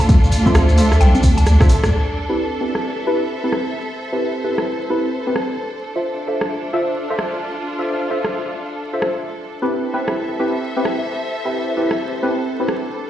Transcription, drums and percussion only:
0, 0, Header, 1, 2, 480
1, 0, Start_track
1, 0, Key_signature, 0, "minor"
1, 0, Tempo, 458015
1, 94, Time_signature, 4, 2, 24, 8
1, 13727, End_track
2, 0, Start_track
2, 0, Title_t, "Drums"
2, 1, Note_on_c, 9, 46, 62
2, 94, Note_on_c, 9, 36, 121
2, 94, Note_on_c, 9, 42, 68
2, 96, Note_on_c, 9, 70, 56
2, 106, Note_off_c, 9, 46, 0
2, 199, Note_off_c, 9, 36, 0
2, 199, Note_off_c, 9, 42, 0
2, 201, Note_off_c, 9, 70, 0
2, 250, Note_on_c, 9, 70, 37
2, 335, Note_off_c, 9, 70, 0
2, 335, Note_on_c, 9, 46, 112
2, 335, Note_on_c, 9, 70, 91
2, 439, Note_off_c, 9, 70, 0
2, 440, Note_off_c, 9, 46, 0
2, 481, Note_on_c, 9, 36, 57
2, 482, Note_on_c, 9, 70, 36
2, 483, Note_on_c, 9, 63, 76
2, 571, Note_off_c, 9, 70, 0
2, 571, Note_on_c, 9, 70, 53
2, 576, Note_on_c, 9, 37, 120
2, 576, Note_on_c, 9, 42, 66
2, 586, Note_off_c, 9, 36, 0
2, 588, Note_off_c, 9, 63, 0
2, 676, Note_off_c, 9, 70, 0
2, 680, Note_off_c, 9, 37, 0
2, 680, Note_off_c, 9, 42, 0
2, 720, Note_on_c, 9, 70, 35
2, 814, Note_on_c, 9, 46, 111
2, 816, Note_off_c, 9, 70, 0
2, 816, Note_on_c, 9, 70, 93
2, 918, Note_off_c, 9, 46, 0
2, 921, Note_off_c, 9, 70, 0
2, 962, Note_on_c, 9, 37, 67
2, 967, Note_on_c, 9, 70, 38
2, 1055, Note_on_c, 9, 42, 72
2, 1061, Note_off_c, 9, 70, 0
2, 1061, Note_on_c, 9, 70, 46
2, 1067, Note_off_c, 9, 37, 0
2, 1160, Note_off_c, 9, 42, 0
2, 1165, Note_off_c, 9, 70, 0
2, 1204, Note_on_c, 9, 42, 37
2, 1204, Note_on_c, 9, 63, 79
2, 1208, Note_on_c, 9, 70, 39
2, 1291, Note_off_c, 9, 70, 0
2, 1291, Note_on_c, 9, 70, 87
2, 1294, Note_on_c, 9, 36, 55
2, 1296, Note_on_c, 9, 46, 106
2, 1308, Note_off_c, 9, 42, 0
2, 1308, Note_off_c, 9, 63, 0
2, 1396, Note_off_c, 9, 70, 0
2, 1399, Note_off_c, 9, 36, 0
2, 1400, Note_off_c, 9, 46, 0
2, 1439, Note_on_c, 9, 70, 38
2, 1443, Note_on_c, 9, 42, 67
2, 1530, Note_off_c, 9, 70, 0
2, 1530, Note_on_c, 9, 70, 54
2, 1536, Note_off_c, 9, 42, 0
2, 1536, Note_on_c, 9, 37, 61
2, 1536, Note_on_c, 9, 42, 70
2, 1635, Note_off_c, 9, 70, 0
2, 1641, Note_off_c, 9, 37, 0
2, 1641, Note_off_c, 9, 42, 0
2, 1681, Note_on_c, 9, 36, 104
2, 1683, Note_on_c, 9, 37, 65
2, 1689, Note_on_c, 9, 70, 35
2, 1774, Note_off_c, 9, 70, 0
2, 1774, Note_on_c, 9, 70, 85
2, 1775, Note_on_c, 9, 46, 116
2, 1786, Note_off_c, 9, 36, 0
2, 1788, Note_off_c, 9, 37, 0
2, 1879, Note_off_c, 9, 70, 0
2, 1880, Note_off_c, 9, 46, 0
2, 1924, Note_on_c, 9, 37, 79
2, 1924, Note_on_c, 9, 42, 38
2, 1927, Note_on_c, 9, 70, 37
2, 2028, Note_off_c, 9, 37, 0
2, 2028, Note_off_c, 9, 42, 0
2, 2032, Note_off_c, 9, 70, 0
2, 2882, Note_on_c, 9, 37, 65
2, 2987, Note_off_c, 9, 37, 0
2, 3694, Note_on_c, 9, 37, 66
2, 3799, Note_off_c, 9, 37, 0
2, 4801, Note_on_c, 9, 37, 66
2, 4906, Note_off_c, 9, 37, 0
2, 5614, Note_on_c, 9, 37, 68
2, 5719, Note_off_c, 9, 37, 0
2, 6720, Note_on_c, 9, 37, 66
2, 6825, Note_off_c, 9, 37, 0
2, 7532, Note_on_c, 9, 37, 64
2, 7637, Note_off_c, 9, 37, 0
2, 8641, Note_on_c, 9, 37, 60
2, 8745, Note_off_c, 9, 37, 0
2, 9454, Note_on_c, 9, 37, 64
2, 9559, Note_off_c, 9, 37, 0
2, 10561, Note_on_c, 9, 37, 61
2, 10666, Note_off_c, 9, 37, 0
2, 11373, Note_on_c, 9, 37, 64
2, 11478, Note_off_c, 9, 37, 0
2, 12480, Note_on_c, 9, 37, 60
2, 12585, Note_off_c, 9, 37, 0
2, 13294, Note_on_c, 9, 37, 58
2, 13399, Note_off_c, 9, 37, 0
2, 13727, End_track
0, 0, End_of_file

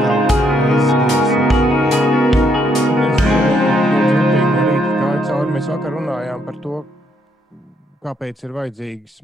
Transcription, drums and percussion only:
0, 0, Header, 1, 2, 480
1, 0, Start_track
1, 0, Key_signature, -5, "major"
1, 0, Tempo, 794702
1, 179, Time_signature, 4, 2, 24, 8
1, 661, Tempo, 829876
1, 1621, Tempo, 879765
1, 4853, End_track
2, 0, Start_track
2, 0, Title_t, "Drums"
2, 176, Note_on_c, 9, 42, 56
2, 179, Note_on_c, 9, 36, 88
2, 236, Note_off_c, 9, 42, 0
2, 240, Note_off_c, 9, 36, 0
2, 659, Note_on_c, 9, 42, 64
2, 717, Note_off_c, 9, 42, 0
2, 897, Note_on_c, 9, 36, 78
2, 955, Note_off_c, 9, 36, 0
2, 1133, Note_on_c, 9, 42, 52
2, 1191, Note_off_c, 9, 42, 0
2, 1376, Note_on_c, 9, 36, 75
2, 1433, Note_off_c, 9, 36, 0
2, 1619, Note_on_c, 9, 42, 56
2, 1674, Note_off_c, 9, 42, 0
2, 1854, Note_on_c, 9, 51, 62
2, 1856, Note_on_c, 9, 36, 82
2, 1909, Note_off_c, 9, 51, 0
2, 1910, Note_off_c, 9, 36, 0
2, 4853, End_track
0, 0, End_of_file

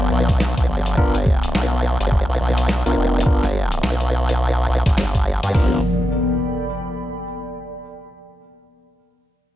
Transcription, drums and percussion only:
0, 0, Header, 1, 2, 480
1, 0, Start_track
1, 0, Tempo, 571429
1, 819, Time_signature, 4, 2, 24, 8
1, 8030, End_track
2, 0, Start_track
2, 0, Title_t, "Drums"
2, 241, Note_on_c, 9, 36, 103
2, 243, Note_on_c, 9, 38, 36
2, 243, Note_on_c, 9, 42, 62
2, 325, Note_off_c, 9, 36, 0
2, 327, Note_off_c, 9, 38, 0
2, 327, Note_off_c, 9, 42, 0
2, 338, Note_on_c, 9, 38, 119
2, 422, Note_off_c, 9, 38, 0
2, 481, Note_on_c, 9, 36, 57
2, 483, Note_on_c, 9, 42, 50
2, 565, Note_off_c, 9, 36, 0
2, 567, Note_off_c, 9, 42, 0
2, 723, Note_on_c, 9, 42, 62
2, 807, Note_off_c, 9, 42, 0
2, 818, Note_on_c, 9, 36, 109
2, 902, Note_off_c, 9, 36, 0
2, 963, Note_on_c, 9, 42, 53
2, 1047, Note_off_c, 9, 42, 0
2, 1058, Note_on_c, 9, 36, 102
2, 1142, Note_off_c, 9, 36, 0
2, 1204, Note_on_c, 9, 42, 66
2, 1288, Note_off_c, 9, 42, 0
2, 1300, Note_on_c, 9, 38, 112
2, 1384, Note_off_c, 9, 38, 0
2, 1684, Note_on_c, 9, 42, 65
2, 1768, Note_off_c, 9, 42, 0
2, 1778, Note_on_c, 9, 36, 59
2, 1862, Note_off_c, 9, 36, 0
2, 2164, Note_on_c, 9, 42, 62
2, 2248, Note_off_c, 9, 42, 0
2, 2260, Note_on_c, 9, 38, 114
2, 2344, Note_off_c, 9, 38, 0
2, 2403, Note_on_c, 9, 42, 52
2, 2487, Note_off_c, 9, 42, 0
2, 2691, Note_on_c, 9, 42, 65
2, 2738, Note_on_c, 9, 36, 115
2, 2775, Note_off_c, 9, 42, 0
2, 2822, Note_off_c, 9, 36, 0
2, 2884, Note_on_c, 9, 40, 40
2, 2884, Note_on_c, 9, 42, 55
2, 2968, Note_off_c, 9, 40, 0
2, 2968, Note_off_c, 9, 42, 0
2, 3123, Note_on_c, 9, 42, 68
2, 3207, Note_off_c, 9, 42, 0
2, 3220, Note_on_c, 9, 38, 113
2, 3304, Note_off_c, 9, 38, 0
2, 3364, Note_on_c, 9, 42, 38
2, 3448, Note_off_c, 9, 42, 0
2, 3604, Note_on_c, 9, 42, 68
2, 3688, Note_off_c, 9, 42, 0
2, 4082, Note_on_c, 9, 36, 103
2, 4083, Note_on_c, 9, 38, 36
2, 4083, Note_on_c, 9, 42, 65
2, 4166, Note_off_c, 9, 36, 0
2, 4167, Note_off_c, 9, 38, 0
2, 4167, Note_off_c, 9, 42, 0
2, 4180, Note_on_c, 9, 38, 116
2, 4264, Note_off_c, 9, 38, 0
2, 4322, Note_on_c, 9, 36, 60
2, 4324, Note_on_c, 9, 42, 52
2, 4406, Note_off_c, 9, 36, 0
2, 4408, Note_off_c, 9, 42, 0
2, 4562, Note_on_c, 9, 42, 64
2, 4646, Note_off_c, 9, 42, 0
2, 4658, Note_on_c, 9, 36, 105
2, 4658, Note_on_c, 9, 46, 88
2, 4742, Note_off_c, 9, 36, 0
2, 4742, Note_off_c, 9, 46, 0
2, 8030, End_track
0, 0, End_of_file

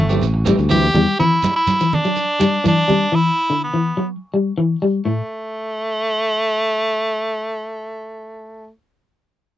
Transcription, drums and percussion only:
0, 0, Header, 1, 3, 480
1, 0, Start_track
1, 0, Tempo, 483092
1, 1185, Time_signature, 4, 2, 24, 8
1, 9515, End_track
2, 0, Start_track
2, 0, Title_t, "Shekere"
2, 92, Note_on_c, 9, 82, 67
2, 192, Note_off_c, 9, 82, 0
2, 217, Note_on_c, 9, 82, 68
2, 317, Note_off_c, 9, 82, 0
2, 453, Note_on_c, 9, 82, 93
2, 553, Note_off_c, 9, 82, 0
2, 578, Note_on_c, 9, 82, 30
2, 677, Note_off_c, 9, 82, 0
2, 691, Note_on_c, 9, 82, 92
2, 790, Note_off_c, 9, 82, 0
2, 937, Note_on_c, 9, 82, 30
2, 1036, Note_off_c, 9, 82, 0
2, 1182, Note_on_c, 9, 82, 71
2, 1282, Note_off_c, 9, 82, 0
2, 1416, Note_on_c, 9, 82, 88
2, 1516, Note_off_c, 9, 82, 0
2, 1548, Note_on_c, 9, 82, 31
2, 1648, Note_off_c, 9, 82, 0
2, 1656, Note_on_c, 9, 82, 89
2, 1755, Note_off_c, 9, 82, 0
2, 1785, Note_on_c, 9, 82, 75
2, 1884, Note_off_c, 9, 82, 0
2, 1910, Note_on_c, 9, 82, 31
2, 2009, Note_off_c, 9, 82, 0
2, 2026, Note_on_c, 9, 82, 73
2, 2126, Note_off_c, 9, 82, 0
2, 2145, Note_on_c, 9, 82, 74
2, 2244, Note_off_c, 9, 82, 0
2, 2386, Note_on_c, 9, 82, 96
2, 2485, Note_off_c, 9, 82, 0
2, 2515, Note_on_c, 9, 82, 30
2, 2614, Note_off_c, 9, 82, 0
2, 2634, Note_on_c, 9, 82, 95
2, 2733, Note_off_c, 9, 82, 0
2, 2870, Note_on_c, 9, 82, 29
2, 2969, Note_off_c, 9, 82, 0
2, 9515, End_track
3, 0, Start_track
3, 0, Title_t, "Drums"
3, 212, Note_on_c, 9, 63, 36
3, 311, Note_off_c, 9, 63, 0
3, 466, Note_on_c, 9, 63, 92
3, 566, Note_off_c, 9, 63, 0
3, 708, Note_on_c, 9, 63, 84
3, 807, Note_off_c, 9, 63, 0
3, 949, Note_on_c, 9, 64, 89
3, 1048, Note_off_c, 9, 64, 0
3, 1196, Note_on_c, 9, 63, 37
3, 1196, Note_on_c, 9, 64, 76
3, 1295, Note_off_c, 9, 63, 0
3, 1295, Note_off_c, 9, 64, 0
3, 1432, Note_on_c, 9, 63, 102
3, 1532, Note_off_c, 9, 63, 0
3, 1666, Note_on_c, 9, 63, 87
3, 1765, Note_off_c, 9, 63, 0
3, 1797, Note_on_c, 9, 63, 38
3, 1897, Note_off_c, 9, 63, 0
3, 1918, Note_on_c, 9, 64, 80
3, 2018, Note_off_c, 9, 64, 0
3, 2152, Note_on_c, 9, 63, 35
3, 2252, Note_off_c, 9, 63, 0
3, 2393, Note_on_c, 9, 63, 92
3, 2493, Note_off_c, 9, 63, 0
3, 2631, Note_on_c, 9, 63, 81
3, 2731, Note_off_c, 9, 63, 0
3, 2878, Note_on_c, 9, 64, 84
3, 2977, Note_off_c, 9, 64, 0
3, 9515, End_track
0, 0, End_of_file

